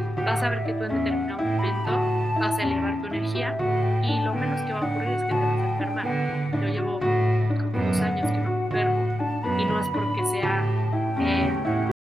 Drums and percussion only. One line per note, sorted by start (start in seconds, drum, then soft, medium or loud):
0.17 frame drum medium
0.66 frame drum soft
0.89 frame drum soft
1.39 frame drum soft
1.86 frame drum medium
2.11 frame drum soft
2.61 frame drum soft
2.86 frame drum soft
3.10 frame drum soft
3.59 frame drum medium
5.07 frame drum soft
5.31 frame drum medium
6.05 frame drum soft
6.29 frame drum soft
6.77 frame drum soft
7.01 frame drum medium
7.98 frame drum medium
8.46 frame drum soft
8.71 frame drum medium
9.68 frame drum medium
10.19 frame drum soft
10.43 frame drum medium
11.42 frame drum medium